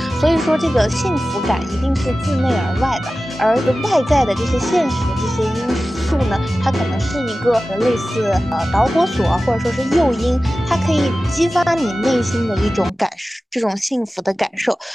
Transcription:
Already playing: clean electric guitar E3 G3, transistor combo organ E4 G4 B4 E5, lead electric guitar C5
0.09 picked electric bass E1, clean electric guitar G3 B3 E4, lead electric guitar B4, closed hi-hat
0.23 kick
0.35 clean electric guitar E3 G3 B3 E4, snare, closed hi-hat
0.41 lead electric guitar D5
0.63 picked electric bass E1, clean electric guitar G3 B3 E4, lead electric guitar C5, closed hi-hat
0.76 picked electric bass E1, kick, closed hi-hat
0.89 clean electric guitar E3 G3 B3 E4, closed hi-hat
0.93 lead electric guitar B4
1.15 clean electric guitar G3 B3 E4, closed hi-hat
1.29 closed hi-hat
1.43 picked electric bass D2, clean electric guitar E3 G3 B3 E4, snare, closed hi-hat
1.68 picked electric bass D2, clean electric guitar G3 B3 E4, closed hi-hat
1.95 picked electric bass A1, clean electric guitar A2 E3 A3 C4 E4, transistor combo organ A4 C5, kick, closed hi-hat
2.01 lead electric guitar E5
2.09 kick
2.21 picked electric bass F#2, clean electric guitar A3 C4 E4, closed hi-hat
2.39 lead electric guitar F#5
2.47 clean electric guitar A2 E3 A3 C4 E4, snare, closed hi-hat
2.73 picked electric bass A2, clean electric guitar A3 C4 E4, kick, closed hi-hat
2.78 lead electric guitar F#5
3.00 clean electric guitar E3 A3 C4 E4, lead electric guitar E5, closed hi-hat
3.16 picked electric bass A1
3.26 clean electric guitar A3 C4 E4, closed hi-hat
3.54 clean electric guitar A2 E3 A3 C4 E4, snare, closed hi-hat
3.69 picked electric bass A2
3.79 clean electric guitar A3 C4 E4, lead electric guitar D5, closed hi-hat
4.07 picked electric bass E1, clean electric guitar E3 G3 B3 E4, transistor combo organ G4 B4 E5, lead electric guitar D5, kick, closed hi-hat
4.33 picked electric bass E1, clean electric guitar G3 B3 E4, lead electric guitar C5, closed hi-hat
4.48 kick
4.59 clean electric guitar E3 G3 B3 E4, lead electric guitar B4, snare, closed hi-hat
4.86 picked electric bass E1, clean electric guitar G3 B3 E4, closed hi-hat
5.02 picked electric bass E1, kick, closed hi-hat
5.13 clean electric guitar E3 G3 B3 E4, closed hi-hat
5.32 lead electric guitar A4
5.39 clean electric guitar G3 B3 E4, closed hi-hat
5.54 closed hi-hat
5.67 picked electric bass D2, clean electric guitar E3 G3 B3 E4, snare, closed hi-hat
5.94 picked electric bass D2, clean electric guitar G3 B3 E4, snare
6.08 floor tom
6.20 picked electric bass A1, clean electric guitar A2 E3 A3 C4 E4, lead electric guitar A4, transistor combo organ A4 C5, kick, closed hi-hat
6.34 kick
6.45 picked electric bass F#2, clean electric guitar A3 C4 E4, closed hi-hat
6.62 lead electric guitar C5
6.73 clean electric guitar A2 E3 A3 C4 E4, lead electric guitar E5, snare, closed hi-hat
6.99 picked electric bass A2, clean electric guitar A3 C4 E4, lead electric guitar F#5, kick, closed hi-hat
7.26 clean electric guitar E3 A3 C4 E4, closed hi-hat
7.41 picked electric bass A1
7.52 clean electric guitar A3 C4 E4, lead electric guitar E5, closed hi-hat
7.79 clean electric guitar A2 E3 A3 C4 E4, lead electric guitar D5, snare, closed hi-hat
7.93 picked electric bass A2
8.04 clean electric guitar A3 C4 E4, lead electric guitar E5, closed hi-hat
8.30 picked electric bass E1, clean electric guitar E3 G3 B3 E4, transistor combo organ G4 B4, kick, closed hi-hat
8.58 picked electric bass E1, clean electric guitar G3 B3 E4, closed hi-hat
8.62 lead electric guitar F#5
8.73 kick
8.83 clean electric guitar E3 G3 B3 E4, snare, closed hi-hat
8.88 lead electric guitar G5
9.10 picked electric bass E1, clean electric guitar G3 B3 E4, closed hi-hat
9.17 lead electric guitar A5
9.24 picked electric bass E1, kick, closed hi-hat
9.37 clean electric guitar E3 G3 B3 E4, closed hi-hat
9.42 lead electric guitar B5
9.64 clean electric guitar G3 B3 E4, closed hi-hat
9.78 closed hi-hat
9.91 picked electric bass D2, clean electric guitar E3 G3 B3 E4, snare, closed hi-hat
10.16 picked electric bass D2, clean electric guitar G3 B3 E4, closed hi-hat
10.43 picked electric bass A1, clean electric guitar A2 E3 A3 C4 E4, transistor combo organ E4 A4 C5, lead electric guitar A4, kick, closed hi-hat
10.58 kick
10.70 picked electric bass F#2, clean electric guitar A3 C4 E4, closed hi-hat
10.86 lead electric guitar C5
10.97 clean electric guitar A2 E3 A3 C4 E4, snare, closed hi-hat
11.24 picked electric bass A2, clean electric guitar A3 C4 E4, lead electric guitar E5, kick, closed hi-hat
11.50 clean electric guitar E3 A3 C4 E4, closed hi-hat
11.65 picked electric bass A1
11.76 clean electric guitar A3 C4 E4, lead electric guitar F#5, closed hi-hat
12.03 clean electric guitar A2 E3 A3 C4 E4, snare, closed hi-hat
12.18 picked electric bass F#1
12.30 clean electric guitar A3 C4 E4, closed hi-hat
12.56 picked electric bass E1, clean electric guitar E3 G3 B3 E4, transistor combo organ G4 B5, lead electric guitar E5, kick, snare
12.83 picked electric bass E1, clean electric guitar E4, lead electric guitar C5, snare

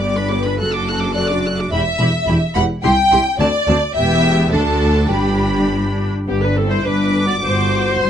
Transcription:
Already playing: double bass section G1, cello section G2, violin section D5
0.02 viola section B3 G4, violin section D6
0.15 viola section D4 B4, violin section B5
0.30 viola section B3 G4, violin section B4 D6
0.44 viola section D4 B4, violin section B5
0.59 double bass section F#1, cello section F#2, viola section F#4 A4, violin section A4 F#6
0.72 viola section D4 F#4, violin section D6
0.86 viola section F#4 A4, violin section F#6
1.00 viola section D4 F#4, violin section D6
1.15 viola section F#4 A4, violin section D5 F#6
1.29 viola section D4 F#4, violin section D6
1.44 viola section F#4 A4, violin section F#6
1.57 viola section D4 F#4, violin section D6
1.71 double bass section E1, cello section E2, viola section E4 G4, violin section E5 B5
1.99 double bass section E1, cello section E2, viola section E4 G4, violin section B5
2.26 double bass section E1, cello section E2, viola section E4 G4, violin section B5
2.55 double bass section E1, cello section E2, viola section E4 G4, violin section F#5 B5
2.83 double bass section C2, cello section C2, viola section E4 G4, violin section G5 C6
3.11 double bass section C2, cello section C2, viola section E4 G4, violin section C6
3.39 double bass section D2, cello section D2, viola section C4 F#4, violin section D5 A5
3.67 cello section D2, double bass section D2, viola section C4 F#4, violin section A5
3.95 double bass section E1, cello section E2, viola section B3 G4, violin section E5 G5
4.51 cello section D2, double bass section D2, viola section D4 F#4, violin section A4 A5
5.10 double bass section G1, cello section G2, viola section D4 G4, violin section G4 B5
6.28 double bass section G1, cello section G2, violin section B3, viola section G4
6.42 violin section D4, viola section B4
6.55 violin section C4, viola section A4
6.69 violin section E4, viola section C5
6.83 double bass section G1, cello section G2, violin section D4 D6, viola section B4
7.27 violin section F#4, viola section D5
7.41 double bass section G1, cello section G2, violin section F#4, viola section C5
7.99 double bass section G1, cello section G2, violin section C6

